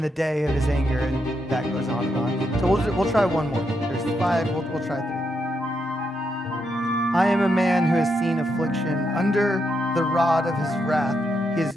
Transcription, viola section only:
0.49 0.54 D#4 soft
0.62 0.67 D#4 soft
0.75 0.80 D#4 soft
0.87 0.92 D#4 soft
1.00 1.05 D#4 soft
1.13 1.18 D#4 soft
1.26 1.31 D#4 soft
1.50 1.56 D#4 soft
1.63 1.68 D#4 soft
1.75 1.81 D#4 soft
1.87 1.93 D#4 medium
2.00 2.06 D#4 soft
2.13 2.18 D#4 soft
2.26 2.31 D#4 soft
2.39 2.44 D#4 soft
2.51 2.57 D4 medium
2.65 2.70 D4 soft
2.76 2.82 D4 soft
2.90 2.95 D4 medium
3.03 3.08 D4 soft
3.16 3.21 D4 soft
3.28 3.33 D4 medium
3.54 3.60 D4 soft
3.67 3.72 D4 soft
3.80 3.85 D4 soft
3.92 3.98 D4 medium
4.05 4.11 D4 soft
4.19 4.25 D4 soft
4.32 4.38 D4 soft
4.46 4.51 D4 soft

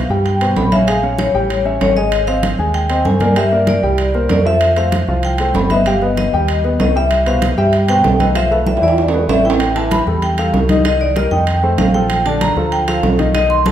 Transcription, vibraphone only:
0.26 0.58 G5 medium
0.56 0.63 B5 medium
0.72 0.88 E5 medium
0.88 1.17 F5 medium
1.19 1.80 C#5 medium
1.82 1.96 C#5 medium
1.97 2.26 D#5 medium
2.27 2.56 F5 medium
2.74 3.03 G5 medium
3.05 3.38 G#5 medium
3.37 3.69 E5 medium
3.68 4.27 D5 medium
4.31 4.38 D5 medium
4.47 4.75 E5 medium
4.78 5.06 F5 medium
5.25 5.56 G5 medium
5.56 5.63 B5 medium
5.71 5.85 E5 medium
5.87 6.19 F5 medium
6.18 6.80 D#5 medium
6.81 6.88 D#5 medium
6.97 7.28 E5 medium
7.28 7.56 F5 medium
7.59 7.73 E5 medium
7.74 7.88 G5 medium
7.89 8.21 G5 loud
8.20 8.27 D#5 medium
8.36 8.50 E5 medium
8.52 8.68 F5 medium
8.67 8.83 E5 medium
8.83 9.41 D5 medium
9.29 9.45 E5 medium
9.45 9.77 G5 medium
9.76 9.92 A5 medium
9.91 10.20 B5 medium
10.23 10.39 G5 medium
10.39 10.68 F5 medium
10.86 11.00 D#5 medium
11.01 11.17 D5 medium
11.16 11.32 D#5 medium
11.31 11.80 G5 medium
11.78 11.86 F5 medium
11.94 12.27 G5 medium
12.26 12.40 A5 medium
12.41 12.73 A#5 loud
12.72 12.79 G5 medium
12.88 13.17 F5 loud
13.35 13.49 D#5 loud
13.50 13.57 C6 loud
13.66 13.72 A5 medium

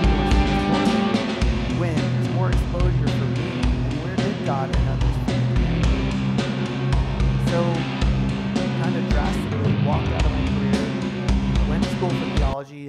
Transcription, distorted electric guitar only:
0.03 0.30 D3 loud
0.03 0.31 D4 loud
0.32 0.86 D3 medium
0.32 0.87 D4 loud
0.87 1.41 A2 medium
0.87 1.42 A3 loud
1.41 1.68 E2 medium
1.41 1.68 B2 loud
1.41 1.69 E3 medium
1.69 1.94 E2 medium
1.69 1.95 B2 medium
1.97 2.22 E2 medium
1.97 2.23 B2 loud
2.25 2.50 E2 medium
2.25 2.50 B2 medium
2.53 2.78 E2 medium
2.53 2.78 B2 medium
2.81 3.05 E2 medium
2.81 3.05 B2 medium
3.08 3.33 E2 medium
3.08 3.33 B2 medium
3.36 3.62 E2 medium
3.36 3.62 B2 medium
3.36 3.62 E3 medium
3.64 3.88 E2 medium
3.64 3.88 B2 medium
3.90 4.15 E2 medium
3.90 4.16 B2 medium
4.18 4.43 E2 medium
4.18 4.43 B2 medium
4.46 4.71 E2 medium
4.46 4.71 B2 medium
4.74 4.98 E2 medium
4.74 4.98 B2 medium
5.01 5.26 E2 medium
5.01 5.26 B2 medium
5.30 5.54 E2 medium
5.30 5.54 B2 medium
5.56 5.82 E2 medium
5.56 5.82 B2 medium
5.56 5.82 E3 loud
5.83 6.09 C3 medium
5.83 6.09 G3 loud
5.83 6.10 C4 loud
6.11 6.35 C3 medium
6.11 6.36 G3 medium
6.38 6.63 C3 medium
6.38 6.63 G3 medium
6.65 6.90 C3 medium
6.65 6.90 G3 medium
6.92 7.17 C3 medium
6.92 7.17 G3 medium
7.20 7.45 C3 medium
7.20 7.45 G3 medium
7.48 7.72 C3 medium
7.48 7.72 G3 medium
7.75 8.01 C3 medium
7.75 8.01 G3 medium
7.75 8.01 C4 medium
8.02 8.27 C3 medium
8.02 8.27 G3 medium
8.31 8.54 C3 medium
8.31 8.55 G3 medium
8.58 8.82 C3 medium
8.58 8.82 G3 medium
8.85 9.09 C3 medium
8.85 9.09 G3 medium
9.11 9.37 G2 loud
9.11 9.37 D3 loud
9.11 9.37 G3 medium
9.39 9.63 G2 medium
9.39 9.63 D3 medium
9.66 9.91 G2 medium
9.66 9.92 D3 loud
9.66 9.92 G3 medium
9.93 10.18 G2 medium
9.93 10.19 D3 medium
9.93 10.19 G3 medium
10.20 10.46 C3 medium
10.20 10.46 G3 medium
10.20 10.46 C4 loud
10.48 10.72 C3 medium
10.48 10.72 G3 medium
10.76 10.99 C3 medium
10.76 10.99 G3 medium
11.02 11.26 C3 medium
11.02 11.27 G3 medium
11.29 11.53 C3 medium
11.29 11.54 G3 medium
11.56 11.80 C3 medium
11.56 11.81 G3 medium
11.83 12.08 C3 medium
11.83 12.08 G3 medium
12.10 12.36 C3 medium
12.10 12.36 G3 loud
12.10 12.37 C4 medium
12.37 12.53 C3 medium
12.37 12.53 G3 medium

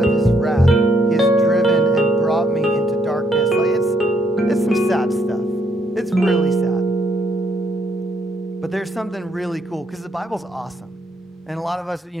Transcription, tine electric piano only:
0.00 0.66 A#2 soft
0.00 0.70 G#3 soft
0.00 0.70 A#3 soft
0.00 0.71 F4 medium
0.00 0.65 G#4 medium
0.00 0.68 A#4 medium
0.00 6.21 B4 medium
0.00 1.19 C#5 medium
0.68 1.63 G#3 soft
0.68 1.63 A#3 soft
0.68 1.64 F4 medium
0.68 1.17 A#4 medium
1.19 1.67 C#5 medium
1.65 1.99 A#4 medium
1.97 2.61 G#4 medium
2.64 3.28 G#4 medium
3.32 3.51 A#4 medium
3.52 4.02 F#4 medium
4.00 4.73 G#4 medium
4.38 6.15 G#3 soft
4.38 6.16 A#3 soft
4.38 6.16 F4 soft
4.71 5.77 F#4 medium
6.12 10.37 F#3 medium
6.17 10.41 F4 medium
6.22 10.47 G#4 medium
6.27 10.52 A#4 medium

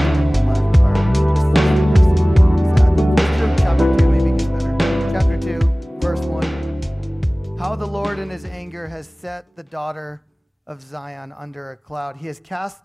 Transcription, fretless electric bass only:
0.00 0.28 D2 medium
0.33 1.15 G1 medium
1.15 1.91 D2 medium
1.96 2.36 E2 medium
2.36 2.98 E2 loud
2.98 3.53 D2 medium
3.58 3.92 C2 loud
3.99 4.40 C2 loud
4.40 5.56 G1 medium
6.02 6.84 D2 medium
6.83 7.64 G1 medium
7.64 8.45 D2 medium
8.45 9.21 E2 medium
10.07 10.41 A2 medium

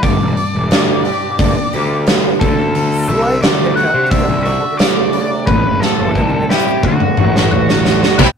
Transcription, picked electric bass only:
0.03 0.17 G1 medium
0.20 0.34 E1 medium
0.55 0.68 E1 medium
0.72 0.99 D2 medium
1.39 1.53 G1 medium
1.74 2.29 D2 medium
2.41 3.10 D2 medium
3.09 3.37 C2 medium
3.43 3.85 D2 medium
3.94 4.22 C3 medium
4.28 4.56 C2 medium
5.48 5.62 A1 medium
5.65 5.79 F#1 medium
5.99 6.13 F#1 medium
6.15 6.43 C2 medium
6.84 6.97 D2 medium
7.18 8.00 A1 medium
8.20 8.32 C2 loud

